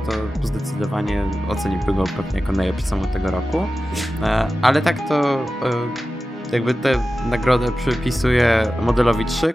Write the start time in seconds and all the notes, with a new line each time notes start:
Already playing: C#2 C#3 E3 G#3 B3 D#4
0.11 clap, closed hi-hat
0.35 C#3, kick, closed hi-hat
0.59 closed hi-hat
0.84 closed hi-hat
1.08 C#2 A#4, kick, closed hi-hat
1.33 closed hi-hat
1.57 G#4, closed hi-hat
1.82 C#2, kick, closed hi-hat
2.06 clap, closed hi-hat
2.30 C#2, kick, closed hi-hat
2.55 closed hi-hat
2.79 C#2, kick, closed hi-hat
3.03 C#2 F#4, kick, closed hi-hat
3.28 closed hi-hat
3.52 A#4, closed hi-hat
3.77 closed hi-hat
3.89 E2
4.01 clap, closed hi-hat
4.07 C#2
4.25 G#2, kick, closed hi-hat
4.50 closed hi-hat
4.74 closed hi-hat
4.99 G#4, closed hi-hat
5.23 closed hi-hat
5.47 B4, closed hi-hat
5.72 closed hi-hat
5.96 clap, closed hi-hat
6.21 closed hi-hat
6.45 closed hi-hat
6.69 closed hi-hat
6.94 E1 B2 E3 G#3 B3 G#4 G#5, kick, closed hi-hat, crash
7.18 E6, closed hi-hat
7.43 B4, closed hi-hat
7.67 closed hi-hat
7.91 E4, clap, closed hi-hat
8.16 E2 B3, kick, closed hi-hat
8.40 G#5, closed hi-hat
8.64 E5, closed hi-hat
8.89 E1 A#4 G#5, kick, closed hi-hat
9.13 E6, closed hi-hat
9.37 G#4, closed hi-hat